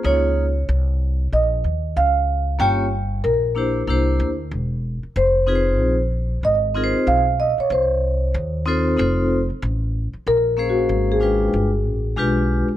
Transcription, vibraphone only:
X:1
M:4/4
L:1/8
Q:"Swing 16ths" 1/4=94
K:Db
V:1 name="Vibraphone"
[B,EFAd] z6 z | [B,DF=Gd] z2 [B,=D=EGc] [B,DEGc] z3 | z [CEFA_c=c] z3 [CEFABc] z2 | z3 [CEF=Ac] [CEFAc] z3 |
z [B,DAcf]2 [A,=DF_c=g] z2 [A,DF=G=B] z |]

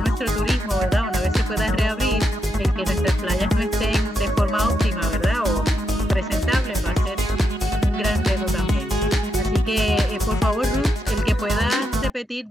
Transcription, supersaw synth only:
X:1
M:4/4
L:1/8
Q:1/4=139
K:G#phr
V:1 name="Supersaw synth"
F G z F4- F | G G z G4- G | G G z c4- c | D D z D4- D |
F G z F4- F | F G z F4- F | G G z B4- B |]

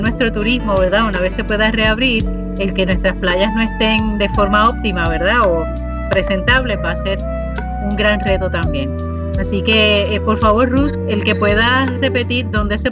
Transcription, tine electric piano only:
X:1
M:6/8
L:1/8
Q:3/8=56
K:Bm
V:1 name="Tine electric piano"
[E,DABe]6 | [F,DA^Ae]6 | [B,,A,Dd]6 | [B,,^D,A,=c]6 |
[E,B,Gd]6 | [F,EA^Ad]6 |]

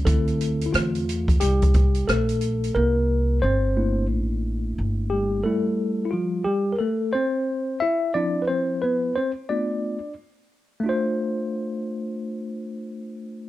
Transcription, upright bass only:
X:1
M:4/4
L:1/8
Q:"Swing 16ths" 1/4=89
K:Dm
V:1 name="Upright bass" clef=bass
D,,2 E,,2 C,,2 B,,,2 | C,,2 G,,,2 A,,,2 G,,,2 | z8 | z8 |
z8 |]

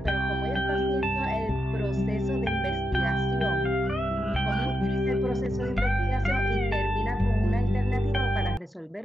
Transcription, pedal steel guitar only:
X:1
M:6/8
L:1/16
Q:3/8=42
K:Cdor
V:1 name="Pedal steel guitar"
g2 g2 a6 g2 | g2 g f =e2 g4 z2 | g2 g2 a6 g2 |]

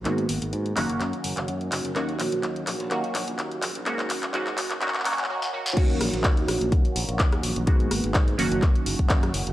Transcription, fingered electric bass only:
X:1
M:4/4
L:1/16
Q:"Swing 16ths" 1/4=126
K:Ebm
V:1 name="Fingered electric bass" clef=bass
A,,2 A,,, A,,, A,,2 G,,, G,,, G,, z G,,, G,,, G,,2 G,,, G,,, | E,,2 B,,, B,,, E,,2 B,,, B,,, E,, z B,,, B,,, E,,2 B,,, B,,, | A,,2 A,,, A,,, A,,2 G,,, G,,, G,,2 G,,, G,,, z4 | E,,2 B,,, B,,, E,,2 B,,, B,,, E,, z B,,, B,,, E,,2 B,,, B,,, |
A,,2 A,,, A,,, A,,2 G,,, G,,, G,, z G,,, G,,, G,,2 G,,, G,,, |]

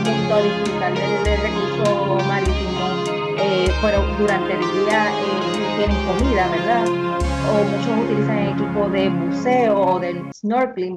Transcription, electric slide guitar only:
X:1
M:4/4
L:1/16
Q:1/4=95
K:Db
V:1 name="Electric slide guitar"
A6 B2 A4 z2 =G2 | A6 B2 c4 z2 =G2 | A3 A3 =G2 F6 D2- | D16 |]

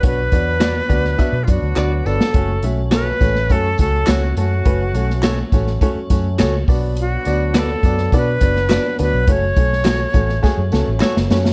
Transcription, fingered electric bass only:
X:1
M:4/4
L:1/16
Q:1/4=104
K:F#m
V:1 name="Fingered electric bass" clef=bass
B,,,2 E,,4 D,,2 z B,, F,, D,, D,,2 =G,,, z | F,,,2 B,,,4 A,,,2 F,,2 C,,2 C,,2 F,,2 | F,,,2 B,,,4 A,,,2 z2 F,,2 C,,2 B,,,2- | B,,,2 D,,4 F,,2 B,,2 F,,,3 z D,, B,,, |
F,,,2 B,,,4 A,,,2 z F,, C,, A,,, z F,,, F,,2 |]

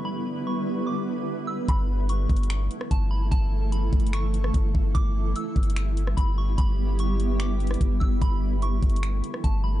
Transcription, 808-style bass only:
X:1
M:4/4
L:1/8
Q:1/4=147
K:Amix
V:1 name="808-style bass" clef=bass
z8 | G,,,3 G,,,2 z G,,,2 | G,,,3 G,,,3 G,,, G,,, | G,,,2 z G,,,3 G,,,2 |
G,,,6 G,,, G,,, | G,,,3 G,,,2 z G,,,2 |]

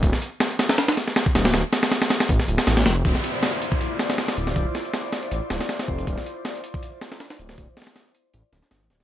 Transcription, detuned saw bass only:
X:1
M:4/4
L:1/16
Q:"Swing 16ths" 1/4=159
K:Dm
V:1 name="Detuned saw bass" clef=bass
D,,, z12 z D,,,2 | D,,, z6 z A,,, z D,,, z A,,,2 F,,,2 | D,,, z12 z D,,,2 | D,,, z6 z A,,, z D,,, z3 F,,,2 |
D,,, z12 z D,,,2 | D,,, z6 z A,,, z D,,, z G,,, A,,, D,,,2 |]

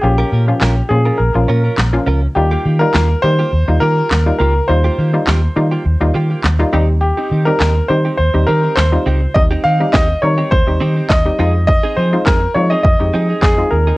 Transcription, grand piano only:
X:1
M:4/4
L:1/16
Q:1/4=103
K:Cphr
V:1 name="Grand piano"
G6 A2 B6 z2 | G3 B3 c4 B4 B2 | c12- c2 z2 | G3 B3 c2 c2 B2 c4 |
e2 f2 e2 d2 c4 e4 | e2 c2 B2 d e e4 A2 B2 |]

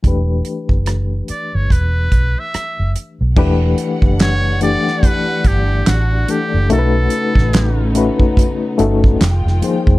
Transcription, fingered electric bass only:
X:1
M:4/4
L:1/16
Q:"Swing 16ths" 1/4=72
K:Edor
V:1 name="Fingered electric bass" clef=bass
E,,,2 z F,,,3 z G,,, E,,,2 B,,, z2 F,,, z B,,, | E,,,2 z F,,,4 z3 G,,,2 A,,,2 z F,,, | B,,,2 z A,,,4 z3 G,,,2 =F,,, F,,, z F,,, |]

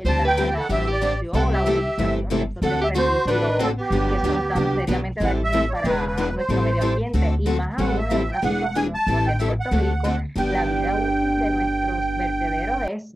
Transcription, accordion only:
X:1
M:4/4
L:1/16
Q:"Swing" 1/4=186
K:G
V:1 name="Accordion"
a2 g3- g/2 e/2 f2 e2 d4 z2 | f2 e8 z6 | f2 e2 c4 B4 A2 G2- | G12 z4 |
f2 e3- e/2 ^c/2 d2 B2 B4 =c2- | c6 z8 z2 | f2 e4 g2 f4 ^g2 a2- | a2 g2 e2 f8 z2 |
g16- | g16 |]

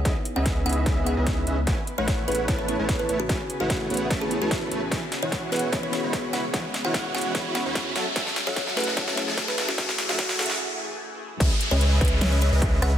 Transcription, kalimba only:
X:1
M:4/4
L:1/16
Q:1/4=148
K:C#m
V:1 name="Kalimba"
f z2 f z2 f z3 f3 z3 | z3 c c z B2 c c c3 B z F | F z2 F F z4 G z F4- F | z3 c c z B2 c c c4 f2- |
f z2 f z2 f z3 f3 z3 | z3 c z2 B2 c c c3 B z F | z3 F F z8 z3 | z3 c c z B2 c c c4 f2 |]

